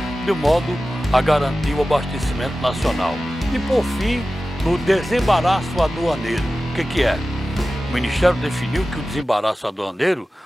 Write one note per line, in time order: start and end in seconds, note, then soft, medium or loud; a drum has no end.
0.00 0.41 B1 medium
0.00 0.44 B2 loud
0.00 0.44 F#3 medium
0.00 0.45 B3 loud
0.45 1.01 B1 loud
0.45 1.03 B2 loud
0.45 1.04 F#3 loud
0.45 1.04 B3 loud
0.45 kick loud
0.45 snare loud
0.45 crash medium
1.04 1.60 G#1 medium
1.04 1.63 G#2 loud
1.04 1.63 D#3 loud
1.04 1.63 G#3 loud
1.04 kick loud
1.04 crash medium
1.63 2.19 F#1 loud
1.63 2.21 F#2 medium
1.63 2.22 C#3 loud
1.63 2.23 F#3 loud
1.63 kick loud
1.63 crash medium
2.22 2.79 E1 loud
2.22 2.81 E2 medium
2.22 2.81 B2 medium
2.22 2.81 E3 loud
2.22 kick loud
2.22 crash medium
2.41 snare soft
2.81 3.38 E2 loud
2.81 3.40 E3 loud
2.81 3.41 B3 loud
2.81 3.41 E4 loud
2.81 kick loud
2.81 snare loud
2.81 crash medium
3.41 3.97 C#2 medium
3.41 4.00 C#3 medium
3.41 4.00 G#3 loud
3.41 4.01 C#4 medium
3.41 kick loud
3.41 crash medium
4.00 4.56 F#1 loud
4.00 4.59 F#2 medium
4.00 4.60 C#3 medium
4.00 4.60 F#3 medium
4.00 kick loud
4.00 crash medium
4.59 5.16 E1 loud
4.59 5.18 E2 medium
4.59 5.18 B2 loud
4.59 5.19 E3 loud
4.59 kick loud
4.59 crash medium
4.77 snare soft
5.19 5.75 E1 loud
5.19 5.78 E2 loud
5.19 5.79 B2 loud
5.19 5.79 E3 loud
5.19 kick loud
5.19 snare loud
5.19 crash medium
5.78 6.34 A1 medium
5.78 6.37 A2 loud
5.78 6.37 E3 loud
5.78 6.38 A3 medium
5.78 kick loud
5.78 crash medium
6.38 6.94 E1 loud
6.38 6.96 E2 medium
6.38 6.97 B2 loud
6.38 6.97 E3 loud
6.38 kick loud
6.38 crash medium
6.97 7.53 C#1 medium
6.97 7.56 C#2 loud
6.97 7.55 G#2 medium
6.97 7.55 C#3 loud
6.97 kick loud
6.97 crash medium
7.56 8.12 C#2 loud
7.56 8.15 C#3 medium
7.56 8.15 G#3 loud
7.56 8.16 C#4 loud
7.56 kick loud
7.56 snare loud
7.56 crash medium
8.16 8.72 B1 loud
8.16 8.75 B2 loud
8.16 8.75 F#3 loud
8.16 8.76 B3 loud
8.16 kick loud
8.16 crash medium
8.75 9.24 E1 medium
8.75 9.24 E2 medium
8.75 9.24 B2 loud
8.75 9.24 E3 loud
8.75 kick loud
8.75 crash medium